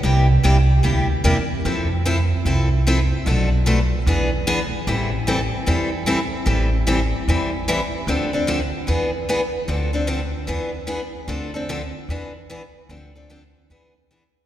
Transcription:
X:1
M:4/4
L:1/8
Q:"Swing" 1/4=149
K:Am
V:1 name="Steel-string acoustic guitar"
[C,G,_B,EG] z [C,G,B,EG] z [C,G,B,EG] z [C,G,B,EG] z | [F,CEA] z [F,CEA] z [F,CEA] z [F,CEA] z | [B,,F,A,DA] z [B,,F,A,DA] z [E,B,D^G] z [E,B,DG] z | [E,G,CEA] z [E,G,CEA] z [E,G,CEA] z [E,G,CEA] z |
[E,G,CEA] z [E,G,CEA] z [E,G,CEA] z [E,G,CEA] z | [D,F,CDA] [CDA] [D,F,CDA] z [E,B,D^G] z [E,B,DG] z | [D,F,CDA] [CDA] [D,F,CDA] z [E,B,D^G] z [E,B,DG] z | [D,F,CDA] [CDA] [D,F,CDA] z [E,B,D^G] z [E,B,DG] z |
[D,F,CDA] [CDA] [D,F,CDA] z [E,B,D^G] z [E,B,DG] z |]
V:2 name="Upright bass" clef=bass
C,,2 C,,2 D,,2 E,,2 | F,,4 C,,4 | B,,,4 E,,4 | A,,,4 E,,4 |
A,,,4 E,,4 | D,,4 E,,4 | D,,4 E,,4 | D,,4 E,,4 |
D,,4 E,,4 |]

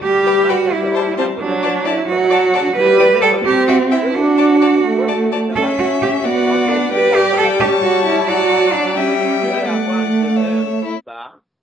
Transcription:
X:1
M:6/8
L:1/8
Q:3/8=87
K:Dmix
V:1 name="Violin"
z g g z a a | z a a z a a | z g g z g g | z a a z a a |
[K:D] e3 f3 | g3 a3 | a3 g3 | f3 e2 z |]
V:2 name="Violin"
z B B z c c | z d d z d d | z d d z e e | z d d z d d |
[K:D] e3 d3 | d3 c3 | d3 e3 | d3 c2 E |]
V:3 name="Cello"
G2 F E2 C | D2 E F3 | B2 A G F E | F4- F z |
[K:D] A F G F2 D | B G A G F E | F2 D C2 B, | A,4- A, z |]
V:4 name="Viola" clef=bass
G,3 G,3 | F,3 F,3 | G,3 C3 | D3 A,3 |
[K:D] C3 B,3 | G,6 | F,3 G,3 | A,4- A, z |]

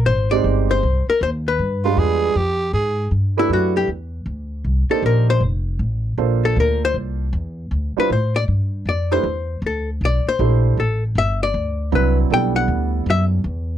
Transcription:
X:1
M:4/4
L:1/8
Q:"Swing" 1/4=157
K:Gmix
V:1 name="Hollow-body jazz guitar"
c d2 c2 _B c =B- | B6 z2 | [K:Clyd] z E F G z4 | z A _B c z4 |
z A _B c z4 | z B c d z2 d c- | c2 A z d c3 | A z e d3 B z |
g f3 e z3 |]
V:2 name="Tenor saxophone"
z8 | z F _A2 G2 A2 | [K:Clyd] z8 | z8 |
z8 | z8 | z8 | z8 |
z8 |]
V:3 name="Grand piano"
z [_A,C_EGc]3 z4 | z [G,_A,DFB]3 z4 | [K:Clyd] z [A,DEGB]3 z4 | z [_B,D_EGc]3 z4 |
[_B,D=FAc]4- [B,DFAc] z3 | z [G,DE=Fc] z4 z [A,DEGB] | z6 [A,DEGc]2 | z6 [F,CDEB]2 |
[G,B,DEA]4- [G,B,DEA] z3 |]
V:4 name="Upright bass" clef=bass
_A,,,2 G,,,2 C,, z _E,,2 | G,,2 E,,2 F,,2 _A,,2 | [K:Clyd] G,,2 F,,2 E,,2 D,,2 | C,, z _B,,,2 =F,,,2 A,,,2 |
_B,,,2 D,,2 C,,2 E,,2 | D,, z A,,2 G,,2 =F,,2 | E,,2 D,,2 B,,, z _B,,,2 | A,,,2 G,,,2 D,,2 C,,2 |
B,,,2 D,,2 F,,2 E,,2 |]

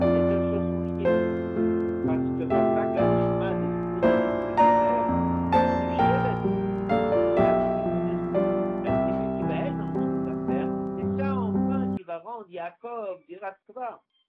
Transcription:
X:1
M:12/8
L:1/16
Q:3/8=40
K:F
V:1 name="Grand piano"
[Fd]4 [Fc]6 [Ge]2 [Fd]4 [Ec]2 [db]4 [ca]2 | [Bg]4 [Af] [Fd] [Ge]4 [Fd]2 [Ge]6 z6 |]
V:2 name="Grand piano" clef=bass
F,,2 F,2 A,2 [A,F]2 C,2 [A,F]2 B,,,2 F,2 [B,D]2 [B,D]2 F,,2 [B,D]2 | B,,,2 G,2 [B,D]2 =B,,,2 F,2 [G,D]2 C,,2 E,2 [G,C]2 [G,C]2 G,,2 [G,C]2 |]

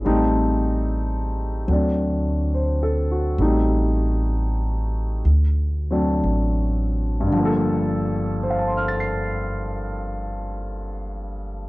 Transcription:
X:1
M:4/4
L:1/16
Q:"Swing" 1/4=62
K:Gm
V:1 name="Grand piano"
^G z8 z3 (3c2 A2 ^F2 | z16 | z4 [cfac'f'a'c'']12 |]
V:2 name="Grand piano"
[G,A,CE]8 [^F,A,CD]8 | [G,A,CE]8 z2 [^F,A,CD]6 | [G,,D,F,B,A]16 |]
V:3 name="Upright bass" clef=bass
A,,,8 D,,8 | A,,,8 D,,4 A,,,4 | G,,,16 |]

